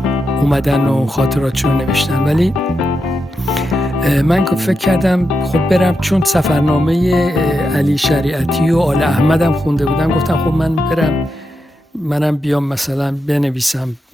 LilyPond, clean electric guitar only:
\new Staff \with { instrumentName = "Clean electric guitar" } { \time 4/4 \key c \major \tempo 4 = 131 <g c' e' g'>8 <c' e' g'>8 r8 <c' e' g'>8 r8 <c' e' g'>8 r8 <c' e' g'>8 | <g b d' g'>8 <d' g'>8 r8 <b d' g'>8 <f c' f' a'>8 <c' f'>8 r8 <c' f' a'>8 | <g c' e' g'>8 <c' e' g'>8 r8 <c' e' g'>8 r8 <c' e' g'>8 r8 <c' e' g'>8 | <b d' g'>8 <d' g'>8 r8 g'8 <a c' f'>8 <c' f'>8 r8 <c' f'>8 |
<e c' e' g'>8 <c' g'>8 r8 <c' e' g'>8 r8 <c' e' g'>8 r8 <c' e' g'>8 | <b d' g'>8 <d' g'>8 r8 <d' g'>8 <a f'>8 <c' f'>8 r8 f'8 | <g c' e'>8 r2. r8 | }